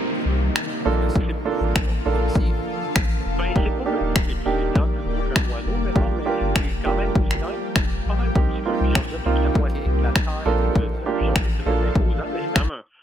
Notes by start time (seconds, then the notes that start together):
Already playing: C3 D#3 G3 A#3 C4 D#4 A#4, downlifter
0.25 C2
0.56 finger snap
0.85 A#1 D3 F3 A#3 D4 F4 A4
1.16 A#1, kick
1.45 A#3 D4 F4 A4
1.61 A1
1.76 A1, finger snap, kick
2.05 A#1 A#3 D4 F4 A4
2.35 A1, kick
2.96 A1, finger snap, kick
3.26 F1
3.56 D#1 D#3 G3 A#3 D4 D#4 G4 D5, kick
3.85 A#3 D4 D#4 G4
4.01 D#1
4.16 D1, finger snap, kick
4.45 D#1 A#3 D4 D#4 G4
4.75 kick
5.06 D#1
5.36 finger snap, kick
5.66 F1
5.95 G1 F3 G3 A#3 D4 F4 G4, kick
6.25 A#3 D4 F4 G4
6.41 G1
6.56 F1, finger snap, kick
6.85 F1 A#3 D4 F4 G4
7.15 G1, kick
7.31 finger snap
7.76 F1, finger snap, kick
8.06 A#1
8.35 C2 D#3 A#3 C4 D#4 G4, kick
8.65 A#3 C4 D#4 F4
8.80 C2
8.95 A#1, finger snap, kick
9.25 C2 A#3 C4 D#4 F4
9.55 kick
9.85 C2
10.16 finger snap, kick
10.45 A#1 D3 F3 A#3 D4 F4 A4
10.75 A#1, kick
11.06 A#3 D4 F4 G4
11.20 A1
11.36 A1, finger snap, kick
11.66 A#1 A#3 D4 F4 A4
11.95 A1, kick
12.56 A1, finger snap, kick